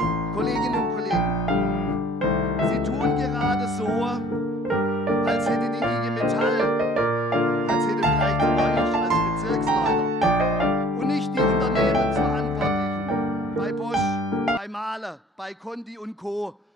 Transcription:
0.00 0.38 A1 medium
0.00 0.56 C6 medium
0.39 0.73 D3 soft
0.39 0.72 A3 soft
0.39 0.73 F#4 soft
0.55 0.75 A#5 medium
0.73 1.09 D3 soft
0.73 1.09 A3 soft
0.73 1.10 F#4 soft
0.73 1.12 A5 medium
1.11 1.49 A#1 medium
1.11 1.49 G5 medium
1.48 1.84 D3 soft
1.48 1.84 G3 soft
1.48 1.84 G4 soft
1.48 1.68 F5 medium
1.88 2.20 D3 soft
1.88 2.20 G3 soft
1.88 2.20 G4 soft
2.21 2.60 C2 medium
2.21 2.58 D#3 soft
2.21 2.58 A3 soft
2.21 2.58 G4 soft
2.21 2.61 C5 medium
2.59 3.01 C#2 soft
2.59 2.99 E3 soft
2.59 2.99 A3 soft
2.59 2.99 G4 soft
2.59 3.01 E5 medium
3.01 3.42 D2 soft
3.01 3.39 D3 soft
3.01 3.40 C4 soft
3.01 3.40 A4 soft
3.01 3.39 F#5 medium
3.41 3.85 G2 soft
3.41 3.85 F#5 medium
3.86 4.27 D3 soft
3.86 4.27 A#3 soft
3.86 4.27 A#4 soft
3.86 4.30 G5 soft
4.31 4.68 D3 soft
4.31 4.68 A#3 soft
4.31 4.68 A#4 soft
4.65 4.71 C5 soft
4.70 5.08 G2 soft
4.70 5.07 G4 medium
4.70 5.07 A#4 medium
5.07 5.44 D3 soft
5.07 5.44 A#3 soft
5.07 5.44 G4 soft
5.07 5.27 A#4 soft
5.07 5.27 D5 medium
5.27 5.46 D5 medium
5.27 5.47 F5 medium
5.46 5.81 D3 soft
5.46 5.82 A#3 soft
5.46 5.82 G4 soft
5.46 5.82 D5 soft
5.46 5.84 G5 medium
5.82 6.22 A#2 medium
5.82 6.20 D5 medium
5.82 6.22 F5 medium
6.20 6.59 D3 soft
6.20 6.59 A#3 soft
6.20 6.59 G4 soft
6.20 6.40 C5 soft
6.20 6.42 D#5 medium
6.41 6.61 A4 medium
6.41 6.62 C5 medium
6.59 6.94 D3 soft
6.59 6.95 A#3 soft
6.59 6.95 G4 soft
6.59 6.79 A#4 medium
6.59 6.80 D5 medium
6.79 6.97 C5 soft
6.79 6.98 D#5 medium
6.96 7.33 A#2 medium
6.96 7.32 A#4 medium
6.96 7.32 D5 medium
7.32 7.67 D3 soft
7.32 7.68 A#3 soft
7.32 7.68 F4 medium
7.32 7.68 D5 medium
7.32 7.68 F5 medium
7.69 8.02 D3 soft
7.69 8.02 A#3 soft
7.69 8.02 F4 soft
7.69 8.02 F5 medium
7.69 8.04 A#5 medium
8.03 8.40 D2 medium
8.03 8.19 F5 medium
8.03 8.22 A5 loud
8.21 8.40 D5 medium
8.21 8.40 F5 medium
8.40 8.74 D3 soft
8.40 8.75 A#3 soft
8.40 8.75 F4 medium
8.40 8.58 D#5 medium
8.40 8.57 G5 medium
8.58 8.76 D#5 medium
8.58 8.77 G5 medium
8.77 9.10 D3 soft
8.77 9.10 A#3 soft
8.77 9.10 F4 soft
8.77 8.94 D5 medium
8.77 8.93 F5 medium
8.94 9.11 F5 medium
8.94 9.10 A5 medium
9.10 9.48 A1 medium
9.10 9.64 A5 medium
9.10 9.68 C6 loud
9.49 9.84 D3 soft
9.49 9.84 A3 soft
9.49 9.84 F#4 soft
9.67 9.86 G5 medium
9.67 9.87 A#5 medium
9.86 10.20 D3 soft
9.86 10.20 A3 soft
9.86 10.20 F#4 soft
9.86 10.21 F#5 medium
9.86 10.23 A5 medium
10.22 10.60 A#1 medium
10.22 10.40 D5 medium
10.22 10.41 G5 loud
10.40 10.59 C5 medium
10.40 10.60 D#5 medium
10.60 10.98 D3 soft
10.60 10.98 G3 soft
10.60 10.98 G4 soft
10.60 10.80 D5 medium
10.60 10.81 F5 medium
11.01 11.35 D3 soft
11.01 11.35 G3 soft
11.01 11.36 G4 soft
11.37 11.76 C2 medium
11.37 11.74 D#3 soft
11.37 11.74 A3 soft
11.37 11.74 G4 soft
11.37 11.75 A4 medium
11.37 11.77 C5 medium
11.75 12.17 C#2 medium
11.75 12.14 E3 soft
11.75 12.14 A3 soft
11.75 12.15 G4 soft
11.75 11.96 C#5 medium
11.75 11.94 E5 medium
11.95 12.16 E5 medium
11.95 12.17 G5 medium
12.16 12.60 D2 soft
12.16 12.58 D3 soft
12.16 12.58 C4 soft
12.16 12.58 A4 soft
12.16 12.58 D5 medium
12.16 12.59 F#5 medium
12.61 13.09 G2 medium
12.61 13.07 D5 medium
12.61 13.09 F#5 medium
13.08 13.52 D3 soft
13.08 13.52 A#3 soft
13.08 13.52 A#4 soft
13.08 13.52 D5 soft
13.08 13.54 G5 medium
13.56 13.92 D3 soft
13.56 13.92 A#3 soft
13.56 13.92 A#4 soft
13.94 14.30 G2 soft
13.94 14.48 G5 medium
14.32 14.57 D3 soft
14.32 14.57 A#3 soft
14.32 14.57 G4 soft
14.48 14.57 F5 medium

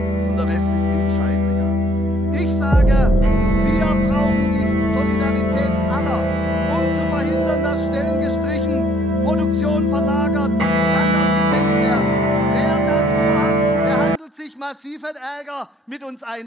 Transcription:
0.00 14.15 E2 medium
0.00 2.28 G3 medium
0.00 2.74 G3 medium
0.00 14.15 G3 medium
0.00 14.15 E4 medium
0.00 2.74 B4 medium
0.00 2.76 B4 medium
0.00 14.15 E5 medium
2.72 14.15 C5 medium
2.72 impact medium
3.22 4.10 A3 medium
3.34 14.15 A3 medium
4.12 4.55 A3 medium
4.59 5.55 A3 medium
4.94 11.05 C5 medium
5.53 5.99 F3 medium
5.98 7.82 E3 medium
10.60 11.54 E3 medium
10.78 14.15 D5 medium
11.52 11.98 D3 medium
11.97 12.91 C3 medium
12.90 13.79 D3 medium
13.79 14.15 E3 medium

